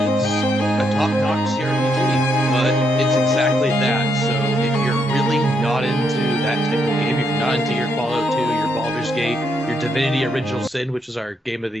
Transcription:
0.00 1.57 G#2 medium
0.00 0.26 D#5 medium
0.07 0.25 C4 soft
0.07 0.24 C5 soft
0.24 0.45 D#4 soft
0.24 0.44 G#4 medium
0.24 0.62 G5 medium
0.43 0.63 C4 medium
0.43 0.61 C5 medium
0.59 0.80 D#4 medium
0.59 0.79 G#4 medium
0.59 1.30 G#5 medium
0.77 0.94 C4 soft
0.77 0.93 C5 soft
0.93 1.14 D#4 soft
0.93 1.13 G#4 medium
1.12 1.30 C4 medium
1.12 1.30 C5 medium
1.28 1.47 D#4 medium
1.28 1.47 G#4 soft
1.28 1.61 A#5 medium
1.45 1.62 C4 soft
1.45 1.60 C5 medium
1.60 3.65 C3 medium
1.60 1.81 D#4 medium
1.60 1.79 G#4 medium
1.60 2.63 G#5 medium
1.78 1.98 C4 medium
1.78 1.98 C5 soft
1.96 2.15 D#4 medium
1.96 2.15 G#4 medium
2.13 2.30 C4 soft
2.13 2.30 C5 soft
2.31 2.51 D#4 medium
2.31 2.49 G#4 medium
2.47 2.68 C4 medium
2.47 2.65 C5 medium
2.63 2.85 D#4 medium
2.63 2.83 G#4 medium
2.63 3.72 D#5 loud
2.81 2.99 C4 soft
2.81 2.97 C5 medium
2.97 3.19 D#4 soft
2.97 3.14 G#4 medium
3.12 3.33 C5 soft
3.18 3.36 C4 soft
3.31 3.54 D#4 soft
3.31 3.53 G#4 soft
3.52 3.68 C4 soft
3.52 3.69 C5 soft
3.68 5.81 C#3 medium
3.68 3.89 G#3 medium
3.68 3.89 G#4 medium
3.68 4.76 F5 medium
3.87 4.07 A#3 medium
3.87 4.06 A#4 soft
4.04 4.24 G#3 medium
4.04 4.22 G#4 soft
4.21 4.39 A#3 soft
4.21 4.39 A#4 soft
4.39 4.58 G#3 soft
4.39 4.58 G#4 soft
4.57 4.77 A#3 medium
4.57 4.76 A#4 medium
4.74 4.94 G#3 medium
4.74 4.92 G#4 medium
4.74 5.11 C#6 medium
4.91 5.07 A#3 soft
4.91 5.08 A#4 soft
5.08 5.27 G#3 soft
5.08 5.27 G#4 medium
5.08 5.47 A#5 medium
5.26 5.44 A#3 soft
5.26 5.45 A#4 soft
5.42 5.63 G#3 soft
5.42 5.64 G#4 soft
5.42 5.79 G#5 medium
5.61 5.79 A#3 soft
5.61 5.80 A#4 soft
5.79 8.05 D3 medium
5.79 5.99 G#3 soft
5.79 6.02 G#4 medium
5.79 6.89 G5 medium
5.98 6.18 A#3 soft
5.98 6.19 A#4 soft
6.17 6.36 G#3 medium
6.17 6.37 G#4 soft
6.35 6.52 A#3 soft
6.35 6.52 A#4 soft
6.53 6.72 G#3 soft
6.53 6.72 G#4 soft
6.70 6.91 A#3 soft
6.70 6.92 A#4 soft
6.87 7.09 G#3 soft
6.87 7.11 G#4 soft
6.87 8.06 F5 medium
7.08 7.26 A#3 soft
7.08 7.26 A#4 soft
7.27 7.49 G#3 soft
7.27 7.49 G#4 soft
7.47 7.70 A#3 soft
7.47 7.70 A#4 soft
7.68 7.90 G#3 soft
7.68 7.89 G#4 soft
7.88 8.07 A#3 soft
7.88 8.07 A#4 soft
8.06 10.44 D#3 medium
8.06 8.30 D#4 soft
8.06 8.29 G#4 medium
8.06 8.86 A#5 medium
8.28 8.49 C4 soft
8.28 8.50 C5 soft
8.48 8.67 D#4 soft
8.48 8.68 G#4 soft
8.66 8.84 C4 soft
8.66 8.85 C5 soft
8.84 9.07 D#4 soft
8.84 9.06 G#4 soft
8.84 9.25 G#5 medium
9.04 9.24 C4 soft
9.04 9.23 C5 soft
9.23 9.46 D#4 soft
9.23 9.43 G4 soft
9.23 10.04 F5 medium
9.42 9.65 C#4 soft
9.42 9.63 F4 soft
9.62 9.85 D#4 soft
9.62 9.84 G4 soft
9.82 10.02 C#4 soft
9.82 10.00 F4 soft
10.01 10.24 D#4 soft
10.01 10.22 G4 soft
10.01 10.42 D#5 medium
10.21 10.42 C#4 soft
10.21 10.41 F4 soft
10.42 10.67 G#2 soft
10.42 10.66 D#4 soft
10.42 10.63 G#4 soft
10.42 10.67 C5 medium
10.62 10.67 C4 soft
10.62 10.67 C5 soft

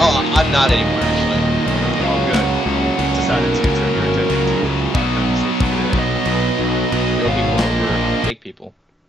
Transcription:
0.00 0.17 D#1 loud
0.00 0.34 D#2 loud
0.00 0.35 A#2 loud
0.00 0.35 D#3 loud
0.00 2.01 F#3 loud
0.00 1.99 A#3 medium
0.00 1.99 D#4 loud
0.35 0.59 D#1 medium
0.35 0.68 D#2 medium
0.35 0.68 A#2 medium
0.35 0.68 D#3 medium
0.35 kick medium
0.35 crash medium
0.68 0.92 D#1 medium
0.68 0.98 D#2 medium
0.68 0.99 A#2 loud
0.68 1.00 D#3 loud
0.68 kick medium
0.72 1.98 A#4 medium
0.72 2.03 D#5 medium
1.00 1.25 D#1 loud
1.00 1.65 D#2 loud
1.00 1.66 A#2 medium
1.00 1.66 D#3 loud
1.00 crash medium
1.34 1.57 D#1 medium
1.67 1.90 B1 medium
1.67 1.98 D#2 medium
1.67 1.98 A#2 loud
1.67 1.98 D#3 medium
1.67 crash medium
1.99 2.23 C#2 medium
1.99 2.30 F#2 loud
1.99 2.31 C#3 loud
1.99 2.33 F#3 loud
1.99 4.61 A#3 loud
1.99 4.61 C#4 loud
1.99 4.61 F#4 loud
1.99 2.31 C#5 medium
2.04 2.35 F5 loud
2.32 2.56 C#2 medium
2.32 2.96 F#2 loud
2.32 2.97 C#3 loud
2.32 2.98 F#3 loud
2.32 3.28 C#5 medium
2.32 3.29 F#5 loud
2.32 snare loud
2.32 crash medium
2.66 2.89 C#2 loud
2.97 3.22 C#2 medium
2.97 3.30 F#2 medium
2.97 3.31 C#3 medium
2.97 3.32 F#3 loud
2.97 crash medium
3.31 3.54 B1 loud
3.31 3.62 F#2 medium
3.31 3.63 C#3 medium
3.31 3.64 F#3 loud
3.31 4.59 F#4 medium
3.31 4.59 A#4 medium
3.63 3.87 C#2 loud
3.63 4.29 F#2 loud
3.63 4.29 C#3 loud
3.63 4.30 F#3 loud
3.63 kick loud
3.63 crash medium
3.97 4.20 G#1 medium
4.30 4.53 C#2 medium
4.30 4.61 F#2 medium
4.30 4.62 C#3 loud
4.30 4.62 F#3 loud
4.30 crash medium
4.63 4.86 C#2 medium
4.63 4.93 F#2 medium
4.63 4.94 C#3 loud
4.63 4.94 F#3 medium
4.95 5.41 B1 loud
4.95 5.60 B2 loud
4.95 5.60 F#3 loud
4.95 5.60 B3 loud
4.95 7.57 D#4 loud
4.95 7.57 F#4 loud
4.95 kick loud
4.95 crash medium
5.60 5.84 B1 medium
5.60 5.92 B2 medium
5.60 5.92 F#3 loud
5.60 5.93 B3 medium
5.60 kick loud
5.60 crash medium
5.93 6.16 B1 medium
5.93 6.24 B2 loud
5.93 6.25 F#3 loud
5.93 6.26 B3 medium
5.93 kick medium
5.97 7.23 B4 medium
5.97 7.31 D#5 medium
6.25 6.49 B1 loud
6.25 6.90 B2 loud
6.25 6.91 F#3 loud
6.25 6.91 B3 loud
6.25 crash medium
6.59 6.82 B1 medium
6.92 7.15 B1 loud
6.92 7.23 B2 loud
6.92 7.24 F#3 loud
6.92 7.24 B3 loud
6.92 crash medium
7.24 7.58 G#1 medium
7.24 7.55 B2 medium
7.24 7.56 F#3 medium
7.24 7.56 B3 loud
7.24 7.56 C#5 loud
7.24 7.60 F5 loud
7.57 7.81 A#1 loud
7.57 8.22 A#2 loud
7.57 8.23 F3 loud
7.57 8.23 A#3 loud
7.57 8.30 D4 loud
7.57 8.30 F4 loud
7.57 8.30 A#4 medium
7.57 8.30 D#5 loud
7.57 snare loud
7.57 crash medium
7.89 8.13 A#1 medium
8.23 8.30 A#1 loud
8.23 8.30 A#2 loud
8.23 8.30 F3 medium
8.23 8.30 A#3 medium
8.23 crash medium

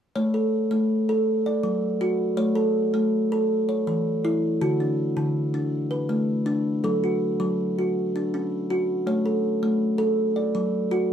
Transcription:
0.16 0.52 A3 medium
0.16 0.71 C#5 medium
0.34 0.89 A4 medium
0.71 1.08 A3 medium
1.09 1.27 A4 medium
1.46 2.01 D5 medium
1.63 2.01 F#3 medium
2.01 2.38 F#4 medium
2.37 2.75 A3 medium
2.37 2.93 C#5 medium
2.55 3.12 A4 medium
2.94 3.31 A3 medium
3.32 3.50 A4 medium
3.69 4.24 C#5 medium
3.87 4.24 E3 medium
4.25 4.61 E4 medium
4.61 4.98 D3 medium
4.61 5.17 F#4 medium
4.80 5.35 D4 medium
5.17 5.54 D3 medium
5.54 5.91 D4 medium
5.91 6.46 B4 medium
6.09 6.46 A3 medium
6.46 6.83 D4 medium
6.84 7.21 F#3 medium
6.84 7.39 A4 medium
7.04 7.58 F#4 medium
7.40 7.77 F#3 medium
7.79 8.14 F#4 medium
8.16 8.70 D4 medium
8.34 8.70 C#4 medium
8.70 9.07 F#4 medium
9.07 9.44 A3 medium
9.07 9.62 C#5 medium
9.26 9.81 A4 medium
9.63 9.99 A3 medium
9.98 10.17 A4 medium
10.36 10.92 D5 medium
10.55 10.92 F#3 medium
10.91 11.12 F#4 medium

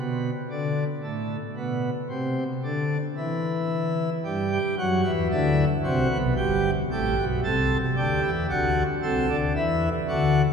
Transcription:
0.00 0.31 B2 medium
0.50 0.84 D3 medium
1.03 1.36 A2 medium
1.57 1.90 B2 medium
2.10 2.43 C3 medium
2.64 2.97 D3 medium
3.17 4.10 E3 medium
4.24 4.58 G2 medium
4.24 4.58 G3 medium
4.52 4.75 G4 medium
4.78 5.01 F#2 medium
4.78 5.01 F#3 medium
4.78 5.12 F#4 medium
5.05 5.28 E2 medium
5.05 5.28 E3 medium
5.31 5.64 D2 medium
5.31 5.64 D3 medium
5.31 5.65 E4 medium
5.84 6.07 C2 medium
5.84 6.07 C3 medium
5.84 6.17 F#4 medium
6.11 6.34 B1 medium
6.11 6.34 B2 medium
6.36 6.70 G1 medium
6.36 6.70 G2 medium
6.36 6.70 G4 medium
6.91 7.15 A1 medium
6.91 7.14 A2 medium
6.91 7.24 G4 medium
7.17 7.41 B1 medium
7.17 7.41 B2 medium
7.44 7.77 C2 medium
7.44 7.77 C3 medium
7.44 7.77 A4 medium
7.97 8.20 D2 medium
7.97 8.20 D3 medium
7.97 8.30 G4 medium
8.23 8.46 E2 medium
8.23 8.46 E3 medium
8.49 8.83 D2 medium
8.49 8.83 D3 medium
8.49 8.83 F#4 medium
9.03 9.26 C2 medium
9.03 9.26 C3 medium
9.03 9.36 A4 medium
9.29 9.53 D2 medium
9.29 9.52 D3 medium
9.56 9.89 E2 medium
9.56 9.89 E3 medium
9.56 9.89 E4 medium
10.08 10.42 D2 medium
10.08 10.42 D3 medium
10.08 10.42 F#4 medium

